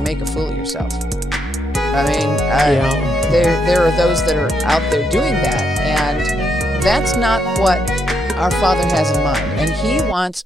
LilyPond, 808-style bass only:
\new Staff \with { instrumentName = "808-style bass" } { \clef bass \time 4/4 \key gis \minor \tempo 4 = 142 fis,,8 ais,,16 fis,,8 r8 ais,,8. fis,,8. cis,8. | gis,,8. gis,,16 gis,8 gis,,8. gis,16 gis,,4 gis,,8 | gis,,4.~ gis,,16 gis,,8 b,16 b,,4 b,16 b,,16 | fis,,8. e,,16 fis,8 fis,,4 e,,8. cis,16 cis,8 |
fis,,8 ais,,16 fis,,8 r8 ais,,8. fis,,8. cis,8. | gis,,8. gis,,16 gis,8 gis,,8. gis,16 gis,,4 gis,,8 | }